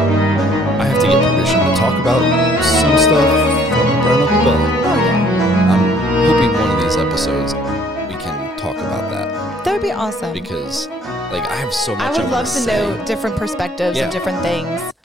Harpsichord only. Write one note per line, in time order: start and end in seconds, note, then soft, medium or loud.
0.00 0.34 G3 medium
0.00 0.22 A#3 medium
0.00 0.23 C#4 medium
0.00 0.23 D#4 medium
0.38 0.89 G#2 medium
0.38 0.89 G#3 medium
0.38 0.90 B3 soft
0.38 0.90 D#4 soft
0.93 1.44 E2 medium
1.48 2.00 F#2 medium
1.48 1.88 G#3 medium
1.48 1.89 B3 medium
1.48 1.89 E4 medium
2.04 2.56 E2 medium
2.04 2.44 G#3 medium
2.04 2.44 B3 medium
2.04 2.45 E4 medium
2.60 3.12 D#2 medium
3.15 3.67 D#3 medium
3.15 3.55 A3 medium
3.15 3.55 B3 medium
3.15 3.56 F#4 medium
3.71 4.23 E2 medium
3.71 4.23 G#3 medium
3.71 4.23 B3 medium
3.71 4.24 E4 medium
4.27 4.79 D#2 medium
4.27 4.79 B3 medium
4.27 4.79 F#4 medium
4.83 5.36 E2 medium
4.83 5.36 C#4 medium
4.83 5.36 E4 medium
4.83 5.36 G#4 medium
5.39 5.93 F#2 medium
5.39 5.93 C#4 soft
5.39 5.93 E4 medium
5.39 5.93 F#4 medium
5.97 6.50 B2 medium
6.54 7.08 D#3 medium
6.54 6.96 D#4 medium
6.54 6.96 F#4 medium
7.12 7.65 C#3 medium
7.12 7.53 D#4 soft
7.12 7.53 F#4 medium
7.64 8.75 B3 soft
7.64 8.76 D#4 soft
7.64 8.77 G#4 soft
7.69 8.13 G#2 soft
8.76 9.33 A#3 soft
8.76 9.34 C#4 soft
8.76 9.34 D#4 soft
8.81 9.24 G2 soft
9.33 10.99 G#3 soft
9.33 10.99 B3 soft
9.33 11.00 D#4 soft
9.37 9.81 G#2 soft
11.02 11.48 B2 soft
11.02 12.11 B3 soft
11.02 12.12 D#4 soft
12.12 12.59 A#2 soft
12.12 12.68 C#4 soft
12.12 12.68 E4 soft
12.67 13.14 B2 soft
12.67 14.32 B3 soft
12.67 14.32 D#4 soft
14.32 14.91 G#3 soft
14.32 14.91 B3 soft
14.32 14.91 C#4 soft
14.36 14.80 E2 medium